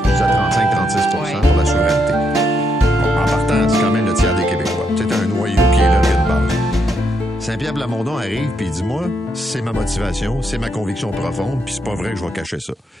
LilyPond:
<<
  \new Staff \with { instrumentName = "Accordion" } { \time 3/4 \key a \minor \tempo 4 = 130 g''2~ g''8 r8 | r8 f''4 g''8 a''4 | f''4. e''8 d''4 | f''8 r2 r8 |
a''8 g''4 f''8 a''8 r8 | r2. | r2. | r2. |
r2. | }
  \new Staff \with { instrumentName = "Steel-string acoustic guitar" } { \time 3/4 \key a \minor g'8 e'4 r8 g'4 | f'8 d'4 r8 f'4 | f'8 d'4 r8 f'4 | f'8 c'4 r4. |
f'8 c'4 r4. | r2. | r2. | r2. |
r2. | }
  \new Staff \with { instrumentName = "Nylon-string guitar" } { \time 3/4 \key a \minor << { <d' g' b'>8 b'8 g'4 d'8 g'8 | <d' f' a'>8 a'8 f'4 d'8 f'8 | <d' f' a'>8 a'8 f'2 | <c' f' a'>8 a'8 f'4 c'8 f'8 |
<c' f' a'>8 a'8 f'4 c'8 f'8 | <c' e' c''>8 a'8 e'4 c'8 e'8 | <c' e' c''>8 a'8 e'2 | <d' g' b'>8 b'8 g'4 d'8 g'8 |
<d' g' b'>8 b'8 g'2 | } \\ { <e g>4. g4. | d4. a4. | d4. a8 d8 e8 | f4. a4. |
f4. a4. | a,4. a4. | a,4. a8 c8 d8 | e4. g4. |
e4. g8 f8 e8 | } >> }
  \new Staff \with { instrumentName = "Upright bass" } { \clef bass \time 3/4 \key a \minor b,,2 r4 | d,2 r4 | a,,2 r4 | f,2 r4 |
c,4. c,8 b,,8 a,,8 | a,,2 r4 | e,2 r4 | e,,2 r4 |
b,,2 r4 | }
  \new DrumStaff \with { instrumentName = "Drums" } \drummode { \time 3/4 <bd cymr>4 <cymr sn>4 <cymr sn>4 | <bd cymr>4 <cymr sn>4 <cymr sn>4 | <bd cymr>4 <cymr sn>4 <cymr sn>4 | <bd cymr>4 <cymr sn>4 <cymr sn>4 |
<bd cymr>4 <cymr sn>4 \tuplet 3/2 { <cymr sn>16 r16 r16 sn16 r16 sn16 } | r4 r4 r4 | r4 r4 r4 | r4 r4 r4 |
r4 r4 r4 | }
>>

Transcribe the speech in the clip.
35-36 Ouais. pour la souveraineté. Bon, en partant, c'est quand même le tiers des Québécois. T'as un noyau qui est là, il y a une base. Saint-Pierre Blamondon arrive, puis il dit, moi, c'est ma motivation, c'est ma conviction profonde, puis c'est pas vrai que je vais cacher ça.